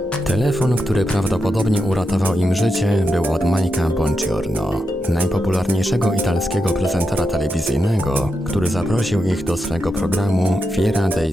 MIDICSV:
0, 0, Header, 1, 4, 480
1, 0, Start_track
1, 0, Tempo, 328228
1, 175, Time_signature, 12, 3, 24, 8
1, 16503, End_track
2, 0, Start_track
2, 0, Title_t, "Kalimba"
2, 0, Program_c, 0, 108
2, 0, Note_on_c, 0, 65, 78
2, 0, Note_on_c, 0, 74, 65
2, 0, Note_on_c, 0, 79, 73
2, 172, Note_off_c, 0, 65, 0
2, 179, Note_off_c, 0, 74, 0
2, 409, Note_on_c, 0, 50, 91
2, 651, Note_off_c, 0, 79, 0
2, 653, Note_on_c, 0, 69, 67
2, 875, Note_off_c, 0, 69, 0
2, 890, Note_off_c, 0, 50, 0
2, 892, Note_on_c, 0, 69, 61
2, 1130, Note_on_c, 0, 57, 93
2, 1365, Note_off_c, 0, 69, 0
2, 1382, Note_on_c, 0, 69, 74
2, 1609, Note_off_c, 0, 57, 0
2, 1616, Note_on_c, 0, 67, 75
2, 1856, Note_on_c, 0, 57, 84
2, 2087, Note_on_c, 0, 64, 64
2, 2095, Note_off_c, 0, 69, 0
2, 2325, Note_on_c, 0, 65, 58
2, 2331, Note_off_c, 0, 67, 0
2, 2332, Note_off_c, 0, 57, 0
2, 2563, Note_on_c, 0, 57, 83
2, 2807, Note_off_c, 0, 64, 0
2, 2815, Note_on_c, 0, 70, 74
2, 3045, Note_off_c, 0, 57, 0
2, 3046, Note_off_c, 0, 65, 0
2, 3285, Note_on_c, 0, 55, 85
2, 3530, Note_off_c, 0, 70, 0
2, 3766, Note_off_c, 0, 55, 0
2, 3776, Note_on_c, 0, 77, 53
2, 4013, Note_on_c, 0, 62, 84
2, 4263, Note_on_c, 0, 72, 64
2, 4477, Note_off_c, 0, 77, 0
2, 4489, Note_off_c, 0, 62, 0
2, 4495, Note_on_c, 0, 77, 64
2, 4738, Note_on_c, 0, 60, 78
2, 4970, Note_off_c, 0, 77, 0
2, 4974, Note_off_c, 0, 72, 0
2, 4986, Note_on_c, 0, 77, 59
2, 5212, Note_off_c, 0, 60, 0
2, 5221, Note_on_c, 0, 74, 59
2, 5462, Note_on_c, 0, 67, 84
2, 5696, Note_off_c, 0, 77, 0
2, 5705, Note_on_c, 0, 72, 62
2, 5932, Note_on_c, 0, 82, 59
2, 5934, Note_off_c, 0, 67, 0
2, 5934, Note_off_c, 0, 74, 0
2, 6164, Note_on_c, 0, 69, 94
2, 6409, Note_off_c, 0, 82, 0
2, 6416, Note_off_c, 0, 72, 0
2, 6645, Note_off_c, 0, 69, 0
2, 6650, Note_on_c, 0, 79, 58
2, 6904, Note_on_c, 0, 64, 82
2, 7359, Note_off_c, 0, 79, 0
2, 7375, Note_off_c, 0, 64, 0
2, 7377, Note_on_c, 0, 79, 67
2, 7614, Note_on_c, 0, 55, 76
2, 7852, Note_off_c, 0, 79, 0
2, 7857, Note_on_c, 0, 72, 62
2, 8091, Note_off_c, 0, 55, 0
2, 8092, Note_on_c, 0, 69, 60
2, 8330, Note_on_c, 0, 62, 80
2, 8572, Note_off_c, 0, 72, 0
2, 8572, Note_on_c, 0, 67, 74
2, 8809, Note_off_c, 0, 62, 0
2, 8810, Note_off_c, 0, 69, 0
2, 8810, Note_on_c, 0, 77, 65
2, 9047, Note_on_c, 0, 58, 85
2, 9289, Note_off_c, 0, 77, 0
2, 9290, Note_off_c, 0, 67, 0
2, 9528, Note_off_c, 0, 58, 0
2, 9529, Note_on_c, 0, 81, 57
2, 9772, Note_on_c, 0, 65, 89
2, 10014, Note_on_c, 0, 76, 67
2, 10237, Note_off_c, 0, 81, 0
2, 10250, Note_off_c, 0, 65, 0
2, 10255, Note_on_c, 0, 81, 64
2, 10485, Note_on_c, 0, 65, 81
2, 10719, Note_off_c, 0, 76, 0
2, 10737, Note_on_c, 0, 76, 60
2, 10967, Note_off_c, 0, 65, 0
2, 10970, Note_on_c, 0, 72, 65
2, 10972, Note_off_c, 0, 81, 0
2, 11217, Note_on_c, 0, 65, 84
2, 11453, Note_off_c, 0, 76, 0
2, 11460, Note_on_c, 0, 70, 62
2, 11690, Note_off_c, 0, 72, 0
2, 11691, Note_on_c, 0, 81, 62
2, 11693, Note_off_c, 0, 65, 0
2, 11933, Note_on_c, 0, 50, 93
2, 12171, Note_off_c, 0, 81, 0
2, 12175, Note_off_c, 0, 70, 0
2, 12412, Note_off_c, 0, 50, 0
2, 12421, Note_on_c, 0, 72, 57
2, 12660, Note_on_c, 0, 57, 80
2, 12912, Note_on_c, 0, 67, 69
2, 13122, Note_off_c, 0, 72, 0
2, 13135, Note_off_c, 0, 57, 0
2, 13139, Note_on_c, 0, 72, 66
2, 13370, Note_on_c, 0, 57, 76
2, 13593, Note_off_c, 0, 67, 0
2, 13610, Note_on_c, 0, 67, 68
2, 13851, Note_off_c, 0, 57, 0
2, 13852, Note_on_c, 0, 64, 60
2, 13856, Note_off_c, 0, 72, 0
2, 14100, Note_on_c, 0, 57, 70
2, 14332, Note_off_c, 0, 67, 0
2, 14336, Note_on_c, 0, 62, 68
2, 14569, Note_on_c, 0, 72, 68
2, 14573, Note_off_c, 0, 64, 0
2, 14577, Note_off_c, 0, 57, 0
2, 14806, Note_on_c, 0, 55, 85
2, 15052, Note_off_c, 0, 72, 0
2, 15055, Note_off_c, 0, 62, 0
2, 15282, Note_on_c, 0, 77, 59
2, 15290, Note_off_c, 0, 55, 0
2, 15526, Note_on_c, 0, 62, 87
2, 15766, Note_on_c, 0, 72, 61
2, 15988, Note_off_c, 0, 77, 0
2, 16005, Note_on_c, 0, 77, 62
2, 16011, Note_off_c, 0, 62, 0
2, 16248, Note_on_c, 0, 60, 78
2, 16470, Note_off_c, 0, 77, 0
2, 16491, Note_off_c, 0, 72, 0
2, 16503, Note_off_c, 0, 60, 0
2, 16503, End_track
3, 0, Start_track
3, 0, Title_t, "Kalimba"
3, 0, Program_c, 1, 108
3, 0, Note_on_c, 1, 65, 81
3, 0, Note_on_c, 1, 70, 79
3, 0, Note_on_c, 1, 72, 65
3, 178, Note_off_c, 1, 65, 0
3, 178, Note_off_c, 1, 70, 0
3, 178, Note_on_c, 1, 50, 93
3, 409, Note_on_c, 1, 64, 70
3, 411, Note_off_c, 1, 72, 0
3, 653, Note_on_c, 1, 67, 75
3, 655, Note_off_c, 1, 50, 0
3, 892, Note_on_c, 1, 57, 83
3, 1116, Note_off_c, 1, 64, 0
3, 1133, Note_on_c, 1, 64, 67
3, 1367, Note_on_c, 1, 62, 72
3, 1367, Note_on_c, 1, 65, 61
3, 1371, Note_off_c, 1, 57, 0
3, 1371, Note_off_c, 1, 67, 0
3, 1830, Note_off_c, 1, 64, 0
3, 1848, Note_off_c, 1, 62, 0
3, 1848, Note_on_c, 1, 64, 72
3, 2087, Note_off_c, 1, 65, 0
3, 2088, Note_on_c, 1, 57, 82
3, 2331, Note_on_c, 1, 62, 76
3, 2548, Note_off_c, 1, 57, 0
3, 2566, Note_on_c, 1, 57, 75
3, 2568, Note_off_c, 1, 64, 0
3, 3046, Note_off_c, 1, 57, 0
3, 3049, Note_off_c, 1, 62, 0
3, 3049, Note_on_c, 1, 55, 80
3, 3288, Note_on_c, 1, 69, 59
3, 3528, Note_off_c, 1, 55, 0
3, 3543, Note_on_c, 1, 76, 69
3, 3782, Note_on_c, 1, 62, 69
3, 4003, Note_off_c, 1, 69, 0
3, 4021, Note_on_c, 1, 69, 67
3, 4254, Note_off_c, 1, 62, 0
3, 4254, Note_off_c, 1, 76, 0
3, 4260, Note_on_c, 1, 67, 70
3, 4261, Note_on_c, 1, 70, 58
3, 4493, Note_off_c, 1, 67, 0
3, 4733, Note_off_c, 1, 69, 0
3, 4733, Note_off_c, 1, 70, 0
3, 4746, Note_on_c, 1, 74, 67
3, 4982, Note_on_c, 1, 60, 77
3, 5454, Note_off_c, 1, 60, 0
3, 5456, Note_off_c, 1, 74, 0
3, 5459, Note_on_c, 1, 67, 77
3, 5701, Note_on_c, 1, 72, 62
3, 5933, Note_off_c, 1, 67, 0
3, 5933, Note_on_c, 1, 57, 83
3, 6173, Note_off_c, 1, 72, 0
3, 6183, Note_on_c, 1, 70, 66
3, 6410, Note_off_c, 1, 57, 0
3, 6419, Note_on_c, 1, 65, 60
3, 6666, Note_on_c, 1, 64, 79
3, 6882, Note_off_c, 1, 70, 0
3, 6899, Note_on_c, 1, 70, 59
3, 7133, Note_off_c, 1, 65, 0
3, 7136, Note_off_c, 1, 64, 0
3, 7138, Note_on_c, 1, 69, 65
3, 7140, Note_on_c, 1, 72, 62
3, 7372, Note_off_c, 1, 69, 0
3, 7611, Note_on_c, 1, 69, 66
3, 7613, Note_off_c, 1, 70, 0
3, 7613, Note_off_c, 1, 72, 0
3, 7843, Note_on_c, 1, 55, 79
3, 8322, Note_on_c, 1, 62, 70
3, 8325, Note_off_c, 1, 55, 0
3, 8329, Note_off_c, 1, 69, 0
3, 8566, Note_on_c, 1, 67, 65
3, 8805, Note_off_c, 1, 62, 0
3, 8805, Note_on_c, 1, 58, 86
3, 9047, Note_off_c, 1, 67, 0
3, 9050, Note_on_c, 1, 72, 68
3, 9286, Note_off_c, 1, 58, 0
3, 9300, Note_on_c, 1, 79, 62
3, 9524, Note_on_c, 1, 65, 79
3, 9749, Note_off_c, 1, 72, 0
3, 9767, Note_on_c, 1, 72, 66
3, 10006, Note_off_c, 1, 65, 0
3, 10010, Note_on_c, 1, 70, 78
3, 10013, Note_on_c, 1, 74, 55
3, 10014, Note_off_c, 1, 79, 0
3, 10475, Note_off_c, 1, 72, 0
3, 10489, Note_off_c, 1, 70, 0
3, 10493, Note_on_c, 1, 72, 72
3, 10731, Note_off_c, 1, 74, 0
3, 10734, Note_on_c, 1, 65, 77
3, 11187, Note_off_c, 1, 65, 0
3, 11204, Note_on_c, 1, 65, 77
3, 11211, Note_off_c, 1, 72, 0
3, 11459, Note_on_c, 1, 70, 68
3, 11687, Note_off_c, 1, 65, 0
3, 11690, Note_on_c, 1, 50, 88
3, 11932, Note_on_c, 1, 64, 71
3, 11935, Note_off_c, 1, 70, 0
3, 12170, Note_off_c, 1, 50, 0
3, 12179, Note_on_c, 1, 58, 63
3, 12419, Note_on_c, 1, 57, 75
3, 12641, Note_off_c, 1, 64, 0
3, 12659, Note_on_c, 1, 64, 63
3, 12893, Note_on_c, 1, 65, 55
3, 12895, Note_off_c, 1, 57, 0
3, 12895, Note_off_c, 1, 58, 0
3, 12899, Note_on_c, 1, 62, 74
3, 13352, Note_off_c, 1, 64, 0
3, 13369, Note_on_c, 1, 64, 67
3, 13375, Note_off_c, 1, 62, 0
3, 13613, Note_off_c, 1, 65, 0
3, 13622, Note_on_c, 1, 57, 72
3, 14079, Note_off_c, 1, 57, 0
3, 14091, Note_off_c, 1, 64, 0
3, 14097, Note_on_c, 1, 57, 81
3, 14342, Note_on_c, 1, 62, 63
3, 14575, Note_off_c, 1, 57, 0
3, 14578, Note_on_c, 1, 55, 86
3, 14813, Note_on_c, 1, 69, 60
3, 14818, Note_off_c, 1, 62, 0
3, 15050, Note_on_c, 1, 76, 64
3, 15056, Note_off_c, 1, 55, 0
3, 15285, Note_on_c, 1, 62, 68
3, 15514, Note_off_c, 1, 69, 0
3, 15531, Note_on_c, 1, 69, 65
3, 15758, Note_on_c, 1, 70, 63
3, 15761, Note_on_c, 1, 67, 69
3, 15770, Note_off_c, 1, 62, 0
3, 15773, Note_off_c, 1, 76, 0
3, 16008, Note_off_c, 1, 67, 0
3, 16247, Note_off_c, 1, 70, 0
3, 16252, Note_on_c, 1, 74, 64
3, 16254, Note_off_c, 1, 69, 0
3, 16503, Note_off_c, 1, 74, 0
3, 16503, End_track
4, 0, Start_track
4, 0, Title_t, "Drums"
4, 188, Note_on_c, 9, 70, 57
4, 189, Note_on_c, 9, 39, 65
4, 334, Note_off_c, 9, 70, 0
4, 335, Note_off_c, 9, 39, 0
4, 421, Note_on_c, 9, 70, 82
4, 567, Note_off_c, 9, 70, 0
4, 897, Note_on_c, 9, 70, 63
4, 1043, Note_off_c, 9, 70, 0
4, 1131, Note_on_c, 9, 70, 83
4, 1277, Note_off_c, 9, 70, 0
4, 1607, Note_on_c, 9, 39, 66
4, 1615, Note_on_c, 9, 70, 62
4, 1753, Note_off_c, 9, 39, 0
4, 1761, Note_off_c, 9, 70, 0
4, 1846, Note_on_c, 9, 70, 79
4, 1992, Note_off_c, 9, 70, 0
4, 2330, Note_on_c, 9, 70, 60
4, 2476, Note_off_c, 9, 70, 0
4, 2576, Note_on_c, 9, 70, 76
4, 2722, Note_off_c, 9, 70, 0
4, 2811, Note_on_c, 9, 39, 19
4, 2957, Note_off_c, 9, 39, 0
4, 3050, Note_on_c, 9, 70, 52
4, 3196, Note_off_c, 9, 70, 0
4, 3295, Note_on_c, 9, 70, 77
4, 3441, Note_off_c, 9, 70, 0
4, 3779, Note_on_c, 9, 70, 57
4, 3925, Note_off_c, 9, 70, 0
4, 4020, Note_on_c, 9, 70, 81
4, 4167, Note_off_c, 9, 70, 0
4, 4494, Note_on_c, 9, 70, 60
4, 4641, Note_off_c, 9, 70, 0
4, 4739, Note_on_c, 9, 70, 77
4, 4885, Note_off_c, 9, 70, 0
4, 5222, Note_on_c, 9, 70, 55
4, 5368, Note_off_c, 9, 70, 0
4, 5464, Note_on_c, 9, 70, 73
4, 5610, Note_off_c, 9, 70, 0
4, 5947, Note_on_c, 9, 70, 59
4, 6093, Note_off_c, 9, 70, 0
4, 6178, Note_on_c, 9, 70, 84
4, 6324, Note_off_c, 9, 70, 0
4, 6660, Note_on_c, 9, 70, 61
4, 6806, Note_off_c, 9, 70, 0
4, 7369, Note_on_c, 9, 70, 59
4, 7516, Note_off_c, 9, 70, 0
4, 7606, Note_on_c, 9, 70, 82
4, 7752, Note_off_c, 9, 70, 0
4, 8091, Note_on_c, 9, 70, 63
4, 8238, Note_off_c, 9, 70, 0
4, 8322, Note_on_c, 9, 70, 78
4, 8469, Note_off_c, 9, 70, 0
4, 8810, Note_on_c, 9, 70, 62
4, 8956, Note_off_c, 9, 70, 0
4, 9045, Note_on_c, 9, 70, 84
4, 9191, Note_off_c, 9, 70, 0
4, 9527, Note_on_c, 9, 70, 62
4, 9673, Note_off_c, 9, 70, 0
4, 9763, Note_on_c, 9, 70, 87
4, 9910, Note_off_c, 9, 70, 0
4, 10242, Note_on_c, 9, 70, 63
4, 10388, Note_off_c, 9, 70, 0
4, 10484, Note_on_c, 9, 70, 80
4, 10630, Note_off_c, 9, 70, 0
4, 10968, Note_on_c, 9, 70, 66
4, 11114, Note_off_c, 9, 70, 0
4, 11208, Note_on_c, 9, 70, 90
4, 11354, Note_off_c, 9, 70, 0
4, 11687, Note_on_c, 9, 70, 59
4, 11833, Note_off_c, 9, 70, 0
4, 11936, Note_on_c, 9, 70, 88
4, 12082, Note_off_c, 9, 70, 0
4, 12420, Note_on_c, 9, 70, 61
4, 12567, Note_off_c, 9, 70, 0
4, 12660, Note_on_c, 9, 70, 80
4, 12807, Note_off_c, 9, 70, 0
4, 13138, Note_on_c, 9, 70, 55
4, 13284, Note_off_c, 9, 70, 0
4, 13856, Note_on_c, 9, 70, 59
4, 14002, Note_off_c, 9, 70, 0
4, 14099, Note_on_c, 9, 70, 71
4, 14246, Note_off_c, 9, 70, 0
4, 14578, Note_on_c, 9, 70, 57
4, 14724, Note_off_c, 9, 70, 0
4, 14815, Note_on_c, 9, 70, 79
4, 14961, Note_off_c, 9, 70, 0
4, 15290, Note_on_c, 9, 70, 52
4, 15437, Note_off_c, 9, 70, 0
4, 15530, Note_on_c, 9, 70, 69
4, 15677, Note_off_c, 9, 70, 0
4, 16011, Note_on_c, 9, 70, 61
4, 16157, Note_off_c, 9, 70, 0
4, 16249, Note_on_c, 9, 70, 78
4, 16395, Note_off_c, 9, 70, 0
4, 16503, End_track
0, 0, End_of_file